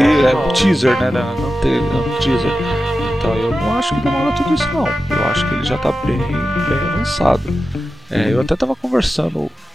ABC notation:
X:1
M:4/4
L:1/16
Q:"Swing 16ths" 1/4=113
K:Gm
V:1 name="Tenor saxophone"
C2 B,2 B,2 C2 B,8- | B,8- B,2 F4 F2- | F2 D2 D2 D4 C4 B, D- | D6- D z8 z |]
V:2 name="Clean electric guitar" clef=bass
z F, D, F,2 z D,2 F,2 D,2 z D, C, D, | z F, D, F,2 z D,2 F,2 D,2 z D, C, D, | z F, z F,2 z D,2 F,2 D,2 z D, C, D, | z F, D, F,2 z D,2 F,2 D,2 z D, C, D, |]
V:3 name="Fingered electric bass" clef=bass
G,,,2 z2 G,,3 G,,3 G,,,2 z G,,,2 z | G,,,4 G,,,3 G,,,2 z F,,,2 z D,,2 z | G,,, z B,,,3 F,,,2 z G,,,4- G,,, C,, G,,,2- | G,,,2 G,,, z G,,, z G,,,2 F,,,2 z3 G,,2 z |]